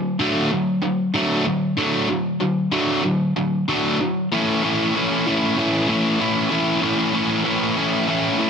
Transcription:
Already playing: D3 F#3
0.19 D3 F#3 A3
0.51 D3 F#3
0.82 D3 F#3
1.14 D3 F#3 A3
1.46 D3 F#3
1.77 D3 F#3 A3
2.09 D3 F#3
2.40 D3 F#3
2.71 D3 F#3 A3
3.04 D3 F#3
3.36 D3 F#3
3.68 D3 F#3 A3
4.00 D3 F#3
4.32 A2 E3 A3 C#4 E4
4.63 A2 E3 A3 C#4 E4
4.95 A2 E3 A3 C#4 E4
5.26 A2 E3 A3 C#4 E4
5.57 A2 E3 A3 C#4 E4
5.88 A2 E3 A3 C#4 E4
6.18 A2 E3 A3 C#4 E4
6.50 A2 E3 A3 C#4 E4
6.81 A2 E3 A3 C#4 E4
7.13 A2 E3 A3 C#4 E4
7.44 A2 E3 A3 C#4 E4
7.75 A2 E3 A3 C#4 E4
8.08 A2 E3 A3 C#4 E4
8.38 A2 E3 A3 C#4 E4

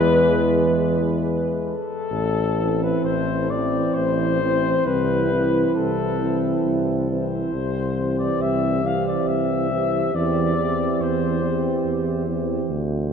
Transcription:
Already playing: E2 E3 G#3 B4
1.63 A4
2.11 A1
2.59 E3 C4 E4
2.83 B4
3.04 A1 C5
3.50 E3 C4 E4 D5
3.94 A1 C5
4.42 E3 C4 E4
4.85 C2 E3 C4 E4 B4
5.31 E3 C4 E4
5.75 C2 A4
6.19 E3 C4 E4
6.66 C2
7.09 E3 C4 E4 C5
7.52 C2
7.96 E3 C4 G4
8.19 D5
8.40 C2 E5
8.83 E3 C4 G4 F5
9.08 D5
9.26 C2 E5
9.70 E3 C4 G4
10.14 E2 E3 C4 G4 D5
10.57 E3 C4 G4
11.00 E2 C5
11.43 E3 C4 G4
11.85 E2
12.27 E3 C4 G4
12.69 D2

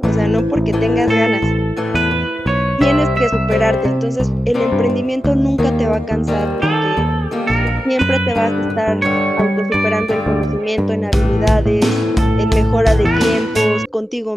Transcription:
0.03 A1 A2 E3 A3
0.38 A2 E3
0.56 A1
0.73 A2 E3 A3
1.08 A2 E3 A4
1.42 A1 A2 E3
1.77 A2 E3 A3
1.94 E2 B4
2.11 A2 E3
2.46 B1 A2 E3 C#5
2.80 C2 C3 G3 C4 E5
3.15 C3 G3 E5
3.32 C2
3.50 C3 G3 C4
3.84 C3 G3
4.20 C2 C3 G3
4.54 C3 G3 C4
4.72 G2
4.89 C3 G3
5.24 D2 C3 G3
5.58 D#2 D#3 G3 A#3
5.93 D#3 G3
6.11 D#2
6.27 D#3 G3 A#3
6.62 D#3 G3 A4
6.97 D#2 D#3 G3
7.26 G4
7.31 D#3 G3 A#3
7.47 A#1 A#4
7.66 D#3 G3
7.99 F#2 D#3 G3 B4
8.35 G2 D3 G3
8.70 G2 D3
8.88 G2
9.02 G2 D3 G3 C#5
9.39 G2 D3 G3
9.72 G2 D3 D5
10.08 G2 D3 G3
10.26 D2
10.43 G2 D3
10.78 G2 D3
11.12 A2 E3 A3, kick, closed hi-hat
11.47 A2 E3, kick, closed hi-hat
11.66 A2
11.81 A2 E3 A3, snare, closed hi-hat
12.16 A2 E3 A4, kick, closed hi-hat
12.51 A2 E3, kick, closed hi-hat
12.85 A2 E3 A3, kick, closed hi-hat
13.05 E2 B4
13.20 A2 E3, snare, closed hi-hat
13.55 A2 E3 C#5, closed hi-hat

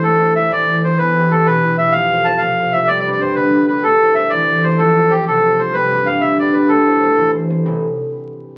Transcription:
Already playing: D4 E4 G4 A4 C5
0.03 A2 A3 A4
0.19 E4 A4 C5
0.36 A2 E4 A4 C5 E5
0.51 A2 E3 D5
0.69 E4 A4 C5
0.83 F2 E4 A4 C5
0.98 E2 E3 B4
1.16 E4 G4 B4
1.31 E2 E4 G4 A4 B4
1.46 E2 B2 B4
1.63 E4 G4
1.78 B1 E4 G4 B4 E5
1.92 F2 F3 F5
2.12 F4 A4 C5
2.25 F2 F4 A4 C5 A5
2.38 F5
2.42 F2 C3
2.60 F4 A4 C5
2.72 D2 F4 A4 C5 E5
2.87 G2 G3 D5
3.00 D5
3.06 D4 G4 B4
3.11 D5
3.20 G2 D4 G4 B4 C5
3.35 G2 D3 B4
3.52 D4 G4
3.57 B4
3.67 D2 D4 G4 B4
3.83 A2 A3 A4
4.02 E4 A4 C5
4.15 A2 E4 A4 C5 E5
4.30 A2 E3 D5
4.50 E4 A4 C5
4.63 E2 E4 A4 C5
4.78 F2 F3 A4
4.96 F4 A4 C5
5.10 F2 F4 G4 A4 C5
5.26 F2 C3 A4
5.45 F4 A4 C5
5.59 C2 F4 A4 C5
5.73 G2 G3 B4
5.92 D4 G4 B4
6.06 G2 D4 G4 B4 F5
6.21 G2 D3 E5
6.39 D4 G4 B4 D5
6.53 G2 D4 G4 B4
6.69 A2 A3 A4
6.86 E4 A4 C5
7.02 A2 E4 C5
7.17 A2 E3
7.34 E4 A4 C5
7.50 E2 E4 A4 C5
7.65 A1 E2 C3 A3 E4 A4

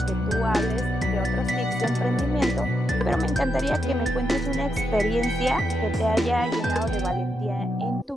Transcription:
Already playing: B1 B2 B3 B4 D5 F#5 F#6
0.00 closed hi-hat
0.07 F#3, closed hi-hat
0.19 D2
0.31 B1 B2 G6, closed hi-hat
0.55 B2 A6, finger snap, snare, closed hi-hat
0.63 closed hi-hat
0.70 closed hi-hat
0.78 B2, closed hi-hat
1.01 B1 F#3 B6, closed hi-hat
1.25 F#3 A6, closed hi-hat
1.48 B2 F#5 B6, closed hi-hat
1.72 B2, closed hi-hat
1.80 B2 A6, closed hi-hat
1.88 closed hi-hat
1.95 F#3, closed hi-hat
2.19 B1 B2, closed hi-hat
2.42 B2 B6, finger snap, snare, closed hi-hat
2.50 closed hi-hat
2.58 closed hi-hat
2.66 B2
2.89 B1 F#3 A6, closed hi-hat
3.01 cross-stick
3.12 B1 F#3, closed hi-hat
3.20 closed hi-hat
3.28 closed hi-hat
3.36 E1 E3 E4 G5 G6, closed hi-hat
3.59 E3, closed hi-hat
3.67 E2, closed hi-hat
3.75 closed hi-hat
3.83 B3, closed hi-hat
4.06 D1 E3 A6, closed hi-hat
4.29 E3 B6, finger snap, snare, closed hi-hat
4.38 closed hi-hat
4.45 closed hi-hat
4.53 E3, closed hi-hat
4.76 E1 B3 C#7, closed hi-hat
5.00 B3 B6, closed hi-hat
5.23 E3 G5 C#7, closed hi-hat
5.47 E3, closed hi-hat
5.58 E2 B6
5.70 B3, closed hi-hat
5.94 E2 E3, open hi-hat
6.17 E3, finger snap, snare, closed hi-hat
6.41 E3 B5
6.52 snare
6.64 E2 B3 A5 G6, closed hi-hat
6.70 closed hi-hat
6.76 cross-stick, closed hi-hat
6.82 closed hi-hat
6.87 G1 B3 G5, closed hi-hat
6.93 closed hi-hat
6.99 closed hi-hat
7.05 closed hi-hat
7.11 B2 B3 F#4 D5 F#5
7.34 B2
7.57 F#3
7.81 B2 G5

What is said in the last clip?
que tú hables de otros tips de emprendimiento, pero me encantaría que me cuentes una experiencia que te haya llenado de valentía en tu